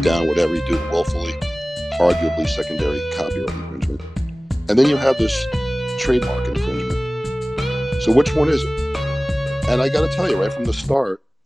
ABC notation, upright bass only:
X:1
M:4/4
L:1/16
Q:1/4=88
K:Clyd
V:1 name="Upright bass" clef=bass
D,,3 C,, D,,2 D,,2 D,2 D,,2 E,,2 D,,2 | E,,3 F,, E,,2 E,,2 E,2 E,,4 A,,,2 | B,,,3 A,,, B,,,2 B,,,2 B,,2 B,,,2 C,,2 B,,,2 | ^C,,3 D,, C,,2 C,,2 ^C,2 C,,2 C,, z D,, C,, |]